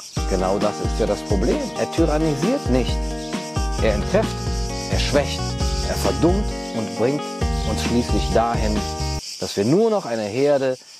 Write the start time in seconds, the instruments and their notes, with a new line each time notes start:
0.17 clean electric guitar D#3 G4, kick, closed hi-hat
0.39 clean electric guitar A#3, closed hi-hat
0.62 clean electric guitar G4, snare, closed hi-hat
0.84 clean electric guitar A#3, kick, closed hi-hat
1.07 clean electric guitar D#4, closed hi-hat
1.30 clean electric guitar A#3, kick, closed hi-hat
1.52 clean electric guitar D#4, snare, closed hi-hat
1.76 clean electric guitar G4, closed hi-hat
1.98 clean electric guitar D#3 G4, kick, closed hi-hat
2.20 clean electric guitar A#3, closed hi-hat
2.43 clean electric guitar G4, snare, closed hi-hat
2.66 clean electric guitar A#3, kick, closed hi-hat
2.88 clean electric guitar D#4, kick, closed hi-hat
3.10 clean electric guitar A#3, closed hi-hat
3.33 clean electric guitar D#4, snare, closed hi-hat
3.56 clean electric guitar G4, kick, closed hi-hat
3.78 fingered electric bass C#2, clean electric guitar F#3 G#4, kick, closed hi-hat
4.01 clean electric guitar A#3, closed hi-hat
4.13 fingered electric bass A#1
4.23 clean electric guitar G#4, snare, closed hi-hat
4.47 clean electric guitar A#3, kick, closed hi-hat
4.69 clean electric guitar C#4, closed hi-hat
4.92 fingered electric bass A#1, clean electric guitar A#3, kick, closed hi-hat
5.15 fingered electric bass D#2, clean electric guitar C#4, snare, closed hi-hat
5.39 fingered electric bass B1, clean electric guitar F#4, closed hi-hat
5.50 clean electric guitar G#4
5.60 fingered electric bass C#2, clean electric guitar F#3 G#4, kick, closed hi-hat
5.83 clean electric guitar A#3, closed hi-hat
5.95 fingered electric bass C#2
6.05 clean electric guitar G#4, snare, closed hi-hat
6.28 clean electric guitar A#3, kick, closed hi-hat
6.51 clean electric guitar C#4
6.74 clean electric guitar A#3
6.97 clean electric guitar C#4
7.19 clean electric guitar G#4
7.41 fingered electric bass D#2, clean electric guitar A#3 G4, kick, closed hi-hat
7.63 fingered electric bass D#2, clean electric guitar A#3, closed hi-hat
7.86 clean electric guitar D#4, snare, closed hi-hat
8.09 fingered electric bass C#2, clean electric guitar G4, kick, closed hi-hat
8.32 clean electric guitar A#3, closed hi-hat
8.54 fingered electric bass D#2, clean electric guitar D#4, kick, closed hi-hat
8.76 clean electric guitar G4, snare, closed hi-hat
9.00 fingered electric bass C#2, clean electric guitar D#4, closed hi-hat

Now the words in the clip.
genau das ist ja das Problem. Er tyrannisiert nicht, er entkräftet, er schwächt, er verdummt und bringt uns schließlich dahin, dass wir nur noch eine Herde